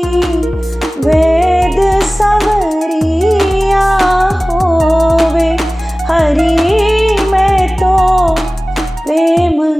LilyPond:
<<
  \new Staff \with { instrumentName = "Synth keys" } { \time 4/4 \key ees \minor \tempo 4 = 151 f'4 bes'8. bes'8. aes'4 bes'8 | bes''4 aes''8. ges''8. bes''8 aes''8 r8 | ges''4 bes''8. bes''8. aes''8 ges''4 | bes''4 aes''8. ges''8. aes''8 ges''8 r8 |
f''4 bes''8. bes''8. aes''4 bes''8 | bes''4 aes''8. ges''8. bes''8 aes''8 r8 | }
  \new Staff \with { instrumentName = "808-style bass" } { \clef bass \time 4/4 \key ees \minor bes,,8 bes,,8. bes,,8. r8 bes,,4 d,8 | ees,,8 ges,,16 ees,,4 ges,,16. ees,,16. r4 ees,8~ | ees,8. ees,,2 ees,16 ees,,8 ees,8 | bes,,8. bes,,2~ bes,,8. bes,,8~ |
bes,,8 f,16 bes,,4 aes,,8 bes,,8 bes,,16 bes,,8 bes,,8 | ees,,8 ges,,16 ees,,4 ges,,16. ees,,16. r4 ees,8 | }
  \new DrumStaff \with { instrumentName = "Drums" } \drummode { \time 4/4 hh16 hh16 <hc hh sn>16 hh16 hh8 hho16 hh16 <hc hh sn>16 hh16 hh16 <hh bd>16 hh8 hh8 | hh16 hh16 hh16 hh16 <hc hh sn>16 hh16 hh8 <hc hh sn>16 hh16 hh16 hh16 hh16 hh16 hh8 | hh16 hh16 <hc hh sn>16 hh16 hh16 hh16 hho8 <hc hh sn>16 hh16 hh16 hh16 hh16 hh16 hh8 | hh16 hh16 hh16 hh16 <hc hh sn>16 hh16 hh8 <hc hh sn>16 hh16 hh16 hh16 hh16 hh16 hh8 |
hh16 hh16 <hc hh sn>16 hh16 hh16 hh16 <hh hho>16 hh16 <hc hh sn>16 hh16 hh16 hh16 hh16 hh16 hh8 | hh16 hh16 hh16 hh16 <hc hh sn>16 hh16 hh8 <hc hh sn>16 hh16 hh16 hh16 hh16 hh16 hh8 | }
>>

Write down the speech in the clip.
वेद सवरिया होवे, हरी प्रेम